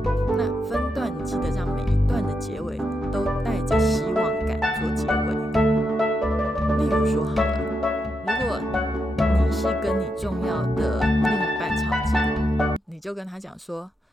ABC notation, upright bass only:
X:1
M:4/4
L:1/16
Q:"Swing 16ths" 1/4=132
K:D
V:1 name="Upright bass" clef=bass
G,,,2 G,,4 D,,4 G,,,2 E,,,4 | G,,,2 G,,4 D,,4 G,,,2 E,,,4 | D,,2 z4 D,,3 D,,3 D,,4 | D,,2 z4 D,,3 D,,3 D,,4 |
C,,2 z4 C,,3 C,,3 C,,4 | C,,2 z4 C,,3 C,,3 B,,,2 C,,2 | D,,2 z4 D,,3 D,,3 D,,4 |]